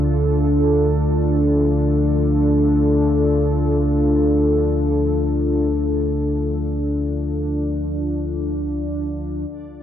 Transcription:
Already playing: synth drone D2 D3, ambient pad D4 F4 A4
9.49 synth drone D2 D3, synth texture D4 D5

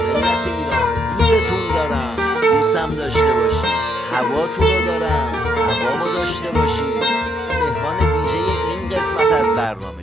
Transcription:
Already playing: tanpura A#2 F3 A#3, sitar A4 A#4
0.15 tanpura A#3, sitar D5
0.22 sitar C5, tabla na
0.46 sitar A#4
0.71 sitar A#4, tabla na, tabla ge
0.75 tanpura A#2
0.95 sitar A#4, tabla ge
1.19 sitar A4, tabla tin, tabla ge
1.32 tanpura F3
1.45 sitar A#4
1.69 sitar A#4, tabla na, tabla ge
1.90 tanpura A#3, tabla ge
2.18 sitar G4, tabla tin
2.35 sitar A#4
2.42 sitar A4, tabla na
2.48 tanpura A#3
2.66 tabla te
2.78 tabla te
2.90 sitar A#4, tabla ke
3.02 tanpura A#2, tabla te
3.14 sitar A4, tabla na, tabla ge
3.38 sitar A#4, tabla te
3.51 tabla ge
3.63 tanpura F3, sitar C5, tabla na
3.88 sitar A#4
4.11 sitar A#4, tabla te
4.21 tanpura A#3, tabla te
4.36 sitar A#4, tabla ke
4.49 tabla te
4.59 sitar A4, tabla tin, tabla ge
4.79 tanpura A#3
4.86 sitar A#4
5.08 sitar A#4, tabla na, tabla ge
5.32 sitar G4, tabla te
5.37 tanpura A#2
5.44 sitar A#4, tabla ge
5.56 sitar A4, tabla tin
5.68 sitar C5
5.80 sitar A#4, tabla na
5.93 tanpura F3, sitar G4
6.05 sitar A4, tabla te
6.17 sitar F4, tabla te
6.30 tabla ke
6.43 tabla te
6.52 tanpura A#3, sitar A4, tabla na, tabla ge
6.77 sitar A#4, tabla te
7.01 sitar C5, tabla na
7.09 tanpura A#3
7.26 sitar A#4
7.50 sitar A#4, tabla tin, tabla ge
7.66 tanpura A#2
7.75 sitar A#4
8.00 sitar A4, tabla tin, tabla ge
8.24 tanpura F3, sitar A#4
8.47 sitar A#4, tabla na, tabla ge
8.72 tabla te
8.82 tanpura A#3, tabla ge
8.96 sitar G4, tabla tin
9.19 sitar A4, tabla na
9.38 tanpura A#3
9.44 sitar A#4, tabla na

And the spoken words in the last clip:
ملت ایران. دوستتون دارم. دوستم داشته باشید هواتون رو دارم. هوامو داشته باشید مهمان ویژه این قسمت از برنامه